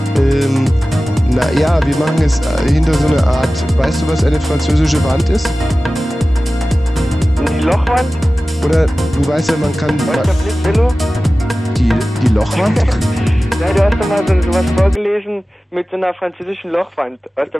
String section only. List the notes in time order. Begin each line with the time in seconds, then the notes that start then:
Already playing: D#3 F#3 A#3 F5
2.18 C3 F3 A#3
10.24 D#3 F#3 A#3 F#4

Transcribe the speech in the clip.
Ähm, na ja, wir machen es äh, hinter so eine Art. Weißt du, was eine französische Wand ist? Die Lochwand? Oder du weißt ja, man kann Was der Blitzello? die die Lochwand. Ja, du hast doch mal so sowas vorgelesen mit so einer französischen Lochwand aus der